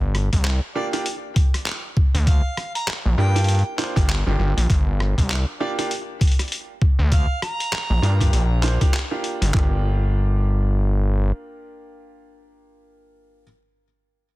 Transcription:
Already playing: analog synth bass G1
0.15 cross-stick, closed hi-hat
0.33 analog synth bass C2, kick, closed hi-hat
0.45 cross-stick, clap, closed hi-hat
0.75 grand piano A#3 D4 F4 G4, harmonica D5
0.93 grand piano A#3 D4 F4 G4, harmonica D5, closed hi-hat
1.06 closed hi-hat
1.36 kick, closed hi-hat
1.54 cross-stick, closed hi-hat
1.66 clap, closed hi-hat
1.97 kick
2.15 analog synth bass D2, closed hi-hat
2.27 harmonica F5, kick, closed hi-hat
2.57 cross-stick, closed hi-hat
2.75 harmonica A#5, closed hi-hat
2.88 cross-stick, clap, closed hi-hat
3.06 analog synth bass A#1
3.18 analog synth bass G2, grand piano A#3 D4 F4 G4, harmonica G5
3.35 grand piano A#3 D4 F4 G4, closed hi-hat
3.38 closed hi-hat
3.44 closed hi-hat
3.49 closed hi-hat
3.59 closed hi-hat
3.78 grand piano A#3 D4 F4 C5, clap, closed hi-hat
3.96 analog synth bass G1, grand piano A#3 D4 F4 G4, kick, closed hi-hat
4.10 clap, closed hi-hat
4.27 analog synth bass G1, grand piano A#3 D4 F4 G4
4.39 analog synth bass G1
4.57 analog synth bass A#1, closed hi-hat
4.70 analog synth bass G1, kick, closed hi-hat
5.00 cross-stick
5.18 analog synth bass C2, kick, closed hi-hat
5.30 cross-stick, clap, closed hi-hat
5.60 grand piano A#3 D4 F4 G4, harmonica D5
5.78 grand piano A#3 D4 F4 G4, harmonica D5, closed hi-hat
5.91 closed hi-hat
6.21 kick, closed hi-hat
6.27 closed hi-hat
6.32 closed hi-hat
6.39 cross-stick, closed hi-hat
6.42 closed hi-hat
6.48 closed hi-hat
6.52 closed hi-hat
6.82 kick
6.99 analog synth bass D2
7.12 harmonica F5, kick, closed hi-hat
7.42 harmonica A#5, cross-stick, closed hi-hat
7.60 closed hi-hat
7.73 cross-stick, clap, closed hi-hat
7.90 analog synth bass A#1
8.02 analog synth bass G2, grand piano A#3 D4 F4 G4, closed hi-hat
8.21 grand piano A#3 D4 F4 G4, kick, closed hi-hat
8.33 analog synth bass A#1, closed hi-hat
8.63 grand piano A#3 D4 F4 C5, clap, closed hi-hat
8.81 grand piano A#3 D4 F4 G4, kick, closed hi-hat
8.94 clap, closed hi-hat
9.11 grand piano A#3 D4 F4 G4
9.24 closed hi-hat
9.42 analog synth bass G1, closed hi-hat
9.54 analog synth bass G1, grand piano A#3 D4 F4 G4, kick, clap

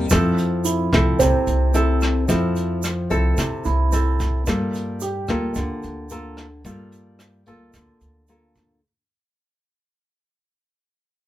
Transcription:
Already playing: grand piano A#4
0.09 upright bass F2, nylon-string guitar F3 C4 E4 A4, kick, cross-stick, closed hi-hat, shaker
0.37 closed hi-hat, shaker
0.65 grand piano E4, closed hi-hat, shaker
0.93 upright bass C2, nylon-string guitar C4 E4 A4, kick, cross-stick, closed hi-hat, shaker
1.19 upright bass C2, nylon-string guitar C3, grand piano C4, kick, closed hi-hat, shaker
1.47 upright bass C2, closed hi-hat, shaker
1.74 nylon-string guitar C4 E4 A4, closed hi-hat, shaker
2.01 cross-stick, closed hi-hat, shaker
2.28 upright bass F2, nylon-string guitar F3 C4 E4 A4, kick, closed hi-hat, shaker
2.56 closed hi-hat, shaker
2.83 cross-stick, closed hi-hat, shaker
3.10 upright bass C2, nylon-string guitar C4 E4 A4, closed hi-hat, shaker
3.37 upright bass C2, nylon-string guitar C3, kick, cross-stick, closed hi-hat, shaker
3.64 upright bass C2, grand piano E4, closed hi-hat, shaker
3.92 nylon-string guitar C4 E4 A4, closed hi-hat, shaker
4.20 kick, closed hi-hat, shaker
4.46 upright bass G2, nylon-string guitar G3 A#3 F4 A4, kick, cross-stick, closed hi-hat, shaker
4.74 closed hi-hat, shaker
5.00 grand piano G4, closed hi-hat, shaker
5.27 upright bass D2, nylon-string guitar A#3 F4 A4, kick, cross-stick, closed hi-hat, shaker
5.55 upright bass D2, nylon-string guitar D3, kick, closed hi-hat, shaker
5.83 upright bass D2, closed hi-hat, shaker
6.09 nylon-string guitar A#3 F4 A4, closed hi-hat, shaker
6.37 cross-stick, closed hi-hat, shaker
6.64 upright bass G2, nylon-string guitar G3 A#3 F4 A4, kick, closed hi-hat, shaker
6.92 closed hi-hat, shaker
7.19 cross-stick, closed hi-hat, shaker
7.46 upright bass D2, nylon-string guitar A#3 F4 A4, closed hi-hat, shaker
7.73 upright bass D2, nylon-string guitar D3, kick, cross-stick, closed hi-hat, shaker
8.01 upright bass D2, closed hi-hat, shaker
8.27 nylon-string guitar A#3 F4 A4, closed hi-hat, shaker
8.55 kick, closed hi-hat, shaker

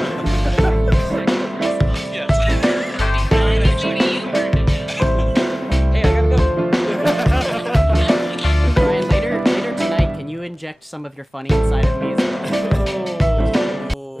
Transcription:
Already playing: grand piano F3 A3 D4 F4, upright piano C5
0.23 sub bass G1, grand piano F3 A3 D4 F4, open hi-hat
0.58 sub bass A1, grand piano G3 A3 C4 E4, upright piano A4, kick, closed hi-hat
0.92 upright piano C5, kick, closed hi-hat
1.10 grand piano G3 A3 C4 E4
1.27 snare, closed hi-hat
1.59 grand piano G3 A3 C4 E4, closed hi-hat
1.65 upright piano D5
1.80 sub bass A1, kick
1.95 closed hi-hat
2.29 sub bass A1, upright piano E5, kick, closed hi-hat
2.48 grand piano G3 A3 C4 E4, closed hi-hat
2.63 upright piano D5, snare, closed hi-hat
2.98 sub bass G1, horn section A3 G4 C5, closed hi-hat
3.18 closed hi-hat
3.31 sub bass A1, grand piano G3 A3 C4 E4, upright piano A4, kick, closed hi-hat
3.65 upright piano C5, kick, closed hi-hat
3.83 grand piano G3 A3 C4 E4
4.00 snare, closed hi-hat
4.33 grand piano G3 A3 C4 E4, upright piano D5, closed hi-hat
4.53 sub bass A1, kick
4.67 kick, closed hi-hat
4.88 closed hi-hat
5.00 sub bass A1, grand piano G3 A3 C4 E4, upright piano C5, kick, closed hi-hat
5.34 grand piano G3 A3 C4 E4, snare, closed hi-hat
5.68 sub bass C2, grand piano G3 A3 C4 E4, closed hi-hat
6.03 sub bass D2, grand piano F3 A3 D4 F4, upright piano A4, kick, closed hi-hat
6.38 upright piano C5, kick, closed hi-hat
6.57 grand piano F3 A3 D4 F4
6.73 snare, closed hi-hat
7.03 grand piano F3 A3 D4 F4, upright piano D5
7.08 closed hi-hat
7.26 sub bass D2, kick
7.41 closed hi-hat
7.75 sub bass D2, upright piano E5, kick, closed hi-hat
7.92 grand piano F3 A3 D4 F4, closed hi-hat
8.08 upright piano D5, snare, closed hi-hat
8.43 sub bass D2, horn section A3 F4 D5, open hi-hat
8.76 grand piano G3 B3 D4 E4, upright piano B4, kick, closed hi-hat
9.11 upright piano D5, kick, closed hi-hat
9.30 grand piano G3 B3 D4 E4
9.46 snare, closed hi-hat
9.78 grand piano G3 B3 D4 E4, upright piano E5, closed hi-hat
9.99 kick
11.49 sub bass A1, grand piano G3 A3 C4 E4, upright piano A4, kick, closed hi-hat
11.83 upright piano C5, kick, closed hi-hat
12.01 grand piano G3 A3 C4 E4
12.18 snare, closed hi-hat
12.50 grand piano G3 A3 C4 E4, upright piano D5, closed hi-hat
12.71 sub bass A1, kick
12.86 closed hi-hat
13.06 closed hi-hat
13.20 sub bass A1, upright piano E5, kick, closed hi-hat
13.39 grand piano G3 A3 C4 E4
13.54 upright piano D5, snare, closed hi-hat
13.89 sub bass G1, closed hi-hat

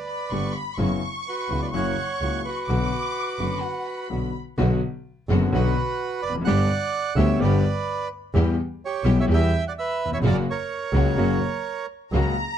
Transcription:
Already playing: bandoneon B4 D5
0.08 violin section B5
0.31 double bass G1, grand piano G1 G2 D3 G3 B3 G4, string section B3 D4 G4, violin section C#6
0.54 violin section B5
0.78 double bass F#1, grand piano F#2 C#3 F#3 B3 E4, string section B3 E4 F#4, violin section C#6
1.28 bandoneon F#4 B4
1.49 double bass C#2, grand piano C#2 C#3 F#3 B3 E4, string section B3 E4 F#4
1.62 bandoneon B4 D5
1.72 double bass F#1, grand piano F#2 C#3 F#3 A#3 E4, string section A#3 E4 F#4, bandoneon F#5, violin section C#6
1.76 bandoneon C#5
2.20 double bass C#2, grand piano C#2 C#3 F#3 A#3 E4, string section A#3 E4 F#4
2.45 bandoneon F#4 B4
2.66 double bass B1, grand piano B1 D3 F#3 F#4, string section B3 D4 F#4, violin section D6
2.70 grand piano B2 B3
3.39 double bass F#1, grand piano F#1 F#2 D3 F#3 B3 F#4, string section B3 D4 F#4
3.61 violin section F#5
3.86 violin section B5
4.09 grand piano B1 B2 D3 F#3 B3 F#4, double bass B1, string section B3 D4 F#4
4.58 double bass B1, grand piano B1 B2 D3 F#3 B3 F#4, string section B3 D4 F#4
5.29 double bass F#1, grand piano F#1 F#2 D3 F#3 B3 F#4, string section B3 D4 F#4
5.52 double bass B1, grand piano B1 B2 D3 F#3 B3 F#4, string section B3 D4 F#4, bandoneon F#4 B4
6.22 double bass F1, bandoneon B4 D5
6.29 grand piano E2
6.35 grand piano F2
6.41 double bass G1, grand piano F#2, bandoneon F#5
6.46 grand piano G1 G2 D3 G3 B3 G4, string section B3 D4 G4, bandoneon D5
7.16 double bass D2, grand piano D2 D3 G3 B3 G4, string section B3 D4 G4, bandoneon C#5 E5
7.39 grand piano G1 G2 D3 G3 B3 G4, double bass G1, string section B3 D4 G4, bandoneon D5
7.44 bandoneon B4
8.34 double bass E2, grand piano E2 E3 G3 B3 G4, string section B3 E4 G4
8.85 bandoneon G4 C#5
9.04 double bass B1, grand piano B1 B2 E3 G3 B3 G4, string section B3 E4 G4
9.20 bandoneon C#5 E5
9.28 grand piano E2 E3 G3 B3 G4, double bass E2, string section B3 E4 G4
9.34 bandoneon E5 G5
9.68 bandoneon D5 F#5
9.79 bandoneon B4 E5
10.05 grand piano D#2
10.12 grand piano E2, bandoneon C#5 E5
10.17 grand piano F2
10.23 double bass F#1, grand piano F#2 C#3 F#3 A#3 F#4, string section A#3 C#4 F#4
10.27 bandoneon A#4 D5
10.50 bandoneon A#4 C#5
10.93 double bass C#2, grand piano C#2 C#3 F#3 A#3 F#4, string section A#3 C#4 F#4
11.17 double bass F#1, grand piano F#2 C#3 F#3 A#3 F#4, string section A#3 C#4 F#4
12.12 double bass C#2, grand piano C#2 C#3 F#3 A#3 F#4, string section A#3 C#4 F#4, violin section A#5

